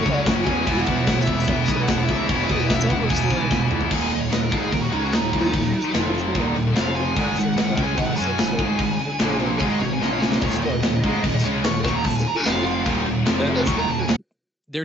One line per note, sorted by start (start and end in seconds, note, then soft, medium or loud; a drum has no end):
0.00 0.10 C#4 medium
0.00 0.21 C#5 medium
0.04 0.21 C#2 medium
0.04 0.24 F#2 loud
0.04 0.24 C#3 medium
0.04 0.24 F#3 medium
0.04 0.12 F#4 medium
0.04 kick medium
0.04 crash medium
0.11 0.18 C#4 medium
0.11 0.19 F#4 medium
0.19 0.26 C#4 medium
0.19 0.26 F#4 medium
0.26 0.41 F#1 medium
0.26 0.45 F#2 medium
0.26 0.45 C#3 medium
0.26 0.66 F#3 medium
0.26 0.33 C#4 medium
0.26 0.34 F#4 medium
0.26 kick loud
0.26 snare loud
0.26 crash medium
0.34 0.42 C#4 medium
0.34 0.41 F#4 medium
0.42 0.49 C#4 medium
0.42 0.50 F#4 medium
0.42 0.81 G#5 loud
0.47 0.62 E2 loud
0.47 0.66 F#2 medium
0.47 0.66 C#3 loud
0.47 0.66 F#3 medium
0.47 0.57 C#4 medium
0.47 kick loud
0.47 crash medium
0.51 0.58 F#4 medium
0.58 0.64 C#4 medium
0.58 0.66 F#4 medium
0.65 0.82 E1 loud
0.65 0.86 E2 loud
0.65 0.86 B2 loud
0.65 0.86 E3 loud
0.65 0.72 B3 medium
0.65 0.73 E4 medium
0.65 kick loud
0.65 crash medium
0.72 0.80 B3 medium
0.72 0.81 E4 medium
0.80 0.88 B3 medium
0.80 0.89 E4 medium
0.80 1.22 F#5 loud
0.86 1.02 E2 loud
0.86 1.06 E2 medium
0.86 1.06 B2 medium
0.86 0.95 B3 medium
0.86 0.97 E4 medium
0.86 kick medium
0.86 crash medium
0.95 1.03 B3 medium
0.95 1.05 E4 medium
1.04 1.22 E1 medium
1.04 1.11 B3 medium
1.04 1.12 E4 medium
1.04 kick loud
1.04 snare loud
1.04 crash medium
1.09 1.26 E2 medium
1.09 1.27 B2 medium
1.09 1.18 B3 medium
1.13 1.19 E4 medium
1.18 1.26 B3 medium
1.18 1.27 E4 medium
1.18 1.62 E5 loud
1.26 1.43 E1 medium
1.26 1.46 E2 medium
1.26 1.47 B2 medium
1.26 1.34 B3 medium
1.26 1.35 E4 medium
1.26 kick medium
1.26 crash medium
1.35 1.42 B3 medium
1.35 1.41 E4 medium
1.41 1.50 B3 medium
1.41 1.49 E4 medium
1.47 1.63 E1 medium
1.47 1.66 E2 medium
1.47 1.66 B2 loud
1.47 1.57 B3 medium
1.47 kick loud
1.47 crash medium
1.52 1.57 E4 medium
1.57 1.65 B3 medium
1.57 1.65 E4 medium
1.64 1.86 E2 medium
1.64 1.87 E3 medium
1.64 1.72 B3 medium
1.64 1.74 E4 medium
1.64 1.83 D#5 medium
1.64 crash medium
1.68 1.84 B1 medium
1.68 1.86 B2 medium
1.68 kick medium
1.73 1.80 B3 medium
1.73 1.81 E4 medium
1.81 1.89 B3 medium
1.81 1.89 E4 medium
1.81 2.04 F#5 loud
1.88 2.04 E1 medium
1.88 2.06 E2 medium
1.88 2.07 B2 medium
1.88 2.29 E3 medium
1.88 1.96 B3 medium
1.88 1.97 E4 medium
1.88 kick loud
1.88 snare loud
1.88 crash medium
1.97 2.04 B3 medium
1.97 2.04 E4 medium
2.04 2.12 B3 medium
2.04 2.11 E4 medium
2.04 2.25 E5 medium
2.04 crash medium
2.09 2.24 C#2 medium
2.09 2.28 E2 medium
2.09 2.28 B2 medium
2.09 2.28 E3 medium
2.09 2.19 B3 medium
2.09 2.19 E4 medium
2.09 kick medium
2.19 2.27 B3 medium
2.19 2.28 E4 medium
2.27 2.45 E1 loud
2.27 2.35 B3 medium
2.27 2.37 E4 loud
2.27 2.43 C#5 medium
2.27 kick loud
2.27 crash medium
2.31 2.49 E2 loud
2.31 2.49 B2 loud
2.31 2.49 E3 loud
2.36 2.44 B3 medium
2.36 2.44 E4 medium
2.44 2.51 B3 medium
2.44 2.51 E4 medium
2.44 2.49 C#5 medium
2.44 2.67 D#5 medium
2.49 2.64 E2 medium
2.49 2.68 E2 medium
2.49 2.68 B2 medium
2.49 2.59 B3 medium
2.49 2.59 E4 medium
2.49 kick medium
2.49 crash medium
2.59 2.68 B3 medium
2.59 2.67 E4 medium
2.67 2.85 E1 loud
2.67 2.88 E2 medium
2.67 2.89 B2 medium
2.67 2.75 B3 medium
2.67 2.76 E4 medium
2.67 2.89 E5 loud
2.67 kick loud
2.67 snare loud
2.67 crash medium
2.75 2.81 B3 medium
2.75 2.82 E4 medium
2.82 2.89 B3 medium
2.82 2.91 E4 medium
2.89 3.05 E1 loud
2.89 3.09 E2 medium
2.89 3.09 B2 medium
2.89 2.97 B3 medium
2.89 2.99 E4 medium
2.89 2.95 F#5 medium
2.89 kick medium
2.89 crash medium
2.98 3.05 B3 medium
2.98 3.06 E4 medium
3.06 3.14 B3 medium
3.06 3.13 E4 medium
3.06 3.67 G#5 medium
3.06 crash medium
3.10 3.25 E1 medium
3.10 3.28 E2 medium
3.10 3.29 B2 loud
3.10 3.22 B3 medium
3.10 3.21 E4 medium
3.10 kick loud
3.22 3.29 B3 medium
3.22 3.29 E4 medium
3.29 3.46 B1 medium
3.29 3.49 E2 medium
3.29 3.49 B2 medium
3.29 3.49 E3 medium
3.29 3.37 B3 medium
3.29 3.36 E4 medium
3.29 kick medium
3.29 crash medium
3.37 3.44 B3 medium
3.37 3.44 E4 medium
3.45 3.52 B3 medium
3.45 3.52 E4 medium
3.51 3.66 E1 medium
3.51 3.69 E2 medium
3.51 3.69 B2 loud
3.51 3.92 E3 loud
3.51 3.59 B3 medium
3.51 3.60 E4 medium
3.51 kick loud
3.51 snare medium
3.60 3.68 B3 medium
3.60 3.67 E4 medium
3.68 3.86 C#2 medium
3.68 3.90 E2 medium
3.68 3.90 B2 medium
3.68 3.90 E3 loud
3.68 3.75 B3 medium
3.68 3.76 E4 medium
3.68 mid tom loud
3.76 3.83 B3 medium
3.76 3.82 E4 medium
3.81 3.92 B3 medium
3.81 3.90 E4 medium
3.81 floor tom medium
3.90 4.10 D#1 loud
3.90 4.09 D#2 medium
3.90 4.09 A#2 loud
3.90 4.11 D#3 loud
3.90 4.11 G#5 medium
3.90 kick loud
3.90 crash loud
3.90 crash medium
4.10 4.31 D#1 medium
4.10 4.27 D#2 medium
4.10 4.27 A#2 medium
4.10 4.20 D#5 medium
4.10 crash medium
4.20 4.32 C#5 medium
4.30 4.51 D#1 medium
4.30 4.47 D#2 medium
4.30 4.47 A#2 medium
4.30 4.42 D#5 medium
4.30 snare loud
4.30 crash medium
4.43 4.54 A#4 medium
4.50 4.71 G#1 medium
4.50 4.71 G#2 medium
4.50 4.71 D#3 loud
4.50 4.72 G#3 loud
4.50 4.63 A4 medium
4.50 kick loud
4.50 crash medium
4.63 4.72 G#4 medium
4.71 4.91 D#1 medium
4.71 4.88 D#2 medium
4.71 4.88 A#2 medium
4.71 4.82 A#4 medium
4.71 kick medium
4.71 crash medium
4.81 4.92 F#4 medium
4.90 5.11 C#3 medium
4.90 5.11 G#3 medium
4.90 5.12 C#4 medium
4.90 5.04 D#4 medium
4.90 crash medium
4.95 5.13 C#2 loud
5.04 5.15 F#4 medium
5.12 5.33 D#1 medium
5.12 5.29 D#2 medium
5.12 5.29 A#2 medium
5.12 5.93 D#4 loud
5.12 snare loud
5.12 crash medium
5.32 5.53 D#1 medium
5.32 5.51 D#2 medium
5.32 5.51 A#2 medium
5.32 5.53 D#3 medium
5.32 kick medium
5.32 crash medium
5.52 5.73 D#1 medium
5.52 5.69 D#2 medium
5.52 5.69 A#2 medium
5.52 kick loud
5.52 crash medium
5.74 crash medium
5.92 6.33 F1 loud
5.92 6.32 F2 medium
5.92 6.33 C3 loud
5.92 6.34 F3 loud
5.92 snare loud
5.92 crash medium
6.15 crash medium
6.33 6.54 D#1 medium
6.33 6.53 D#2 medium
6.33 6.53 A#2 loud
6.33 6.55 D#3 loud
6.33 kick loud
6.33 crash medium
6.54 6.75 D#1 medium
6.54 6.74 D#2 medium
6.54 6.71 A#2 medium
6.54 crash medium
6.74 7.14 F1 medium
6.74 7.15 F2 medium
6.74 7.15 C3 loud
6.74 7.15 F3 medium
6.74 6.95 F5 loud
6.74 snare loud
6.74 crash medium
6.96 7.35 G#5 medium
6.96 crash medium
7.15 7.36 G#1 medium
7.15 7.35 G#2 loud
7.15 7.35 D#3 loud
7.15 7.36 G#3 loud
7.15 kick loud
7.15 crash medium
7.36 7.55 G#1 medium
7.36 7.53 G#2 medium
7.36 7.53 D#3 medium
7.36 7.76 F#5 medium
7.36 crash medium
7.56 7.75 G#1 medium
7.56 7.73 G#2 medium
7.56 7.74 D#3 medium
7.56 snare loud
7.56 crash medium
7.77 7.96 C#2 loud
7.77 7.97 C#3 loud
7.77 7.97 G#3 medium
7.77 7.98 C#4 loud
7.77 7.97 G#5 loud
7.77 kick loud
7.77 crash medium
7.97 8.17 G#1 medium
7.97 8.14 G#2 medium
7.97 8.14 D#3 medium
7.97 8.16 F#5 medium
7.97 kick medium
7.97 crash medium
8.17 8.38 F#2 medium
8.17 8.38 F#3 medium
8.17 8.38 C#4 medium
8.17 8.38 F#4 medium
8.17 9.36 G#5 loud
8.17 crash medium
8.38 8.59 G#1 medium
8.38 8.55 G#2 medium
8.38 8.55 D#3 medium
8.38 snare loud
8.38 crash medium
8.58 8.78 G#1 medium
8.58 8.78 G#2 medium
8.58 8.78 D#3 medium
8.58 8.79 G#3 loud
8.58 kick loud
8.58 crash medium
8.78 8.98 G#1 medium
8.78 8.95 G#2 medium
8.78 8.96 D#3 medium
8.78 kick medium
8.78 crash medium
8.99 crash medium
9.19 9.58 A#1 loud
9.19 9.59 A#2 medium
9.19 9.60 F3 medium
9.19 9.61 A#3 loud
9.19 snare loud
9.19 crash medium
9.40 crash medium
9.59 9.79 G#1 medium
9.59 9.80 G#2 medium
9.59 9.80 D#3 loud
9.59 9.81 G#3 loud
9.59 9.69 G#5 medium
9.59 kick loud
9.59 crash medium
9.69 9.79 D#5 medium
9.80 10.00 G#1 medium
9.80 9.97 G#2 medium
9.80 9.98 D#3 medium
9.80 9.90 C#5 medium
9.80 crash medium
9.93 10.02 G#5 medium
10.00 10.39 A#1 medium
10.00 10.41 A#2 loud
10.00 10.41 F3 medium
10.00 10.42 A#3 medium
10.00 10.12 D#5 loud
10.00 snare medium
10.12 10.22 C#5 medium
10.22 10.32 G#5 medium
10.22 snare loud
10.31 10.41 D#5 loud
10.31 snare medium
10.41 10.61 D#1 medium
10.41 10.61 D#2 loud
10.41 10.61 A#2 medium
10.41 10.62 D#3 loud
10.41 10.62 C#5 medium
10.41 kick loud
10.41 crash medium
10.62 10.79 D#2 medium
10.62 10.79 A#2 medium
10.62 11.42 D#5 loud
10.62 crash medium
10.66 10.83 D#1 medium
10.82 11.03 D#1 medium
10.82 10.99 D#2 medium
10.82 10.99 A#2 medium
10.82 snare loud
10.82 crash medium
11.04 11.22 G#1 medium
11.04 11.23 G#2 loud
11.04 11.23 D#3 loud
11.04 11.24 G#3 medium
11.04 kick loud
11.04 crash medium
11.24 11.43 D#1 medium
11.24 11.40 D#2 medium
11.24 11.40 A#2 medium
11.24 kick loud
11.24 crash medium
11.43 11.63 C#2 medium
11.43 11.64 C#3 loud
11.43 11.64 G#3 medium
11.43 11.65 C#4 medium
11.43 crash medium
11.64 11.83 D#1 medium
11.64 11.80 D#2 medium
11.64 11.81 A#2 medium
11.64 11.74 C#6 loud
11.64 snare loud
11.64 crash medium
11.83 12.04 D#1 medium
11.83 12.04 D#2 medium
11.83 12.04 A#2 medium
11.83 12.05 D#3 medium
11.83 11.95 C#6 loud
11.83 kick loud
11.83 crash medium
11.95 12.05 A#5 medium
12.04 12.24 D#1 medium
12.04 12.21 D#2 medium
12.04 12.21 A#2 medium
12.04 12.15 A5 loud
12.04 kick loud
12.04 crash medium
12.17 12.26 G#5 medium
12.25 12.36 A#5 loud
12.25 crash medium
12.36 12.45 G#5 loud
12.45 12.84 F1 loud
12.45 12.85 F2 medium
12.45 12.86 C3 loud
12.45 12.86 F3 medium
12.45 12.85 F5 loud
12.45 snare loud
12.45 crash medium
12.66 crash medium
12.86 13.05 D#1 loud
12.86 13.05 D#2 medium
12.86 13.05 A#2 loud
12.86 13.07 D#3 loud
12.86 kick loud
12.86 crash medium
13.06 13.26 D#1 medium
13.06 13.23 D#2 medium
13.06 13.23 A#2 medium
13.06 crash medium
13.25 13.65 F1 medium
13.25 13.66 F2 medium
13.25 13.66 C3 medium
13.25 13.67 F3 loud
13.25 snare loud
13.25 crash medium
13.47 crash medium
13.67 13.87 D#1 loud
13.67 13.86 D#2 loud
13.67 13.87 A#2 loud
13.67 13.88 D#3 loud
13.67 13.77 C#6 medium
13.67 kick loud
13.67 crash medium
13.78 13.90 A#5 loud
13.87 14.07 D#1 medium
13.87 14.04 D#2 medium
13.87 14.05 A#2 medium
13.87 13.99 A5 medium
13.87 crash medium
14.00 14.09 G#5 loud
14.08 14.17 D#1 medium
14.08 14.17 D#2 medium
14.08 14.17 A#2 medium
14.08 snare loud
14.08 crash medium
14.13 14.17 F#5 loud